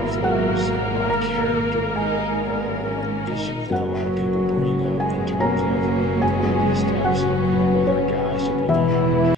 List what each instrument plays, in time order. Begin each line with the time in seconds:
Already playing: double bass section G#1, felt piano G#2 B2 D#5 E5, harp G#2 B2 G#4 A#4, cello section E3, violin section A#3, clarinet E4, viola section A#4
0.22 cello section F#3, felt piano G#3 A#4 F#5, clarinet F#4
0.65 harp G#3
1.07 harp G#2, cello section A#3, clarinet A#4, felt piano A#5
1.53 harp D#3
1.96 cello section G#3, violin section D#4, clarinet G#4, harp A#4, felt piano G#5
2.42 violin section B3
2.85 violin section C#4, harp A#4
3.28 violin section D#4
3.70 double bass section F#1, felt piano F#2 F#5, harp F#2, cello section F#3, viola section F#3, violin section B3 C#4, clarinet F#4
4.15 harp C#4
4.57 felt piano C#3, harp F#4
4.97 cello section G#3, clarinet G#4, felt piano G#5
5.40 felt piano B2 F#4 C#5 A#5, cello section A#3, clarinet A#4, harp C#5
5.81 harp F#3
6.21 harp F#2, cello section G#3, clarinet G#4, felt piano G#5
6.64 harp C#3
7.04 cello section F#3, clarinet F#4, harp F#4, felt piano F#5
7.46 harp B4
7.86 cello section C#3, clarinet C#4, felt piano C#5, harp C#5
8.28 harp B3
8.68 double bass section E1, felt piano E2 E5, harp E2, cello section E3, viola section G#3, violin section B3 E4, clarinet E4
9.10 harp B3